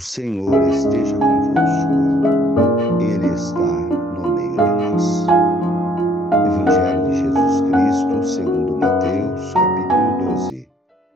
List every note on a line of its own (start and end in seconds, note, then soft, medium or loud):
0.47 2.53 C#2 soft
0.52 1.54 G#4 soft
0.52 1.25 E5 medium
0.84 2.20 G#2 soft
1.19 1.88 C#3 soft
1.19 1.58 G#5 medium
1.55 2.55 E3 soft
1.55 2.27 F#5 medium
1.89 2.56 C#3 soft
2.22 2.56 G#3 soft
2.22 2.59 E5 medium
2.56 4.55 A#2 soft
2.56 3.88 G#4 soft
2.56 3.88 D5 medium
2.89 4.21 F3 soft
3.23 3.89 D4 soft
3.56 4.22 F4 soft
3.91 4.57 D4 soft
4.24 4.58 F4 soft
4.57 6.30 G#2 soft
4.57 5.58 G#4 soft
4.57 5.29 F5 medium
4.93 5.60 F3 soft
5.28 5.96 F4 soft
5.28 6.28 F5 soft
5.28 6.27 G#5 medium
5.61 6.63 F3 soft
5.97 6.64 F4 soft
6.32 6.65 G#2 soft
6.32 6.68 F5 medium
6.67 8.78 F#2 soft
6.67 7.70 A#4 soft
6.67 7.39 F#5 medium
7.02 8.42 C#3 soft
7.36 8.08 A#3 soft
7.36 7.70 G#5 medium
7.73 8.79 C#4 soft
7.73 8.51 F#5 medium
8.10 8.80 A#3 soft
8.46 8.82 F#4 soft
8.82 10.50 F#2 soft
8.82 9.87 B4 soft
8.82 9.56 F#5 medium
9.20 10.50 C#3 soft
9.55 10.25 F#3 soft
9.55 9.91 A#5 medium
9.90 10.50 B3 soft
9.90 10.50 G#5 medium
10.27 10.50 F#3 soft